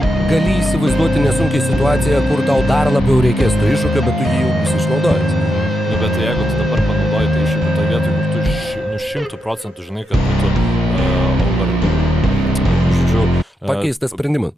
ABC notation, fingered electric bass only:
X:1
M:4/4
L:1/8
Q:1/4=71
K:Cm
V:1 name="Fingered electric bass" clef=bass
C,,, G,,, A,,,2 B,,,2 A,,, E,,, | A,,, E,, F,,2 F,,2 F,, C,, | A,,, E,, F,,2 z4 | C,,, B,,, C,,, B,,, E,,, C,,, F,,,2 |]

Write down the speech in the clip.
gali įsivaizduoti nesunkiai situaciją, kur tau dar labiau reikės to iššūkio, bet tu jį jau bus išnaudojęs naudojas. Nu, bet jeigu tu dabar panaudoji tą iššūkį toje vietoje, kur tu ši, nu šimtų procentų žinai, kad būtų uh, over, uh, nu, žodžiu, uh, pakeistas sprendimas.